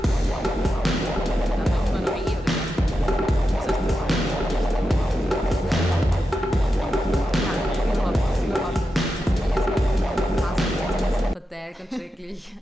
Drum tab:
CC |x---x---x---x---|x---x---x---x---|x---x---x---x---|x---x---x---x---|
HH |x-x-x-o-x-x-x-x-|x-x-x-o-x-x-x-x-|x-x-x-o-x-x-x-x-|x-x-x-o-x-x-x-x-|
SD |----r-r-o--r----|----r-r-o-----rr|----r-r-o--r----|----r-r-o-----rr|
BD |o-----o---------|o-----o----o----|o-----o---------|o-----o----o----|

CC |x---x---x---x---|x---x---x---x---|x---x---x---x---|
HH |x-x-x-o-x-x-x-x-|x-x-x-o-x-x-x-x-|x-x-x-o-x-x-x-x-|
SD |----r-r-o--r----|----r-r-o-----rr|----r-r-o--r----|
BD |o-----o---------|o-----o----o----|o-----o---------|